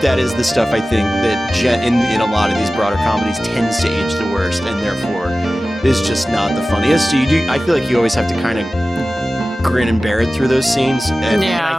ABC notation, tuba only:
X:1
M:7/8
L:1/8
Q:1/4=145
K:Fmix
V:1 name="Tuba" clef=bass
G,,2 D,,2 G,,3 | F,,2 C,,2 F,,3 | E,,2 B,,,2 E,,3 | F,,2 C,,2 F,,3 |
G,,2 D,,2 G,,3 | F,,2 C,,2 F,,3 | F,,2 C,,2 F,,3 | E,,2 B,,,2 E,,3 |]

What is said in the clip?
that is the stuff i think that gen- in in a lot of these broader comedies tends to age the worst and therefore is just not the funniest so you do i feel like you always have to kind of grin and bear it through those scenes and, and Yeah.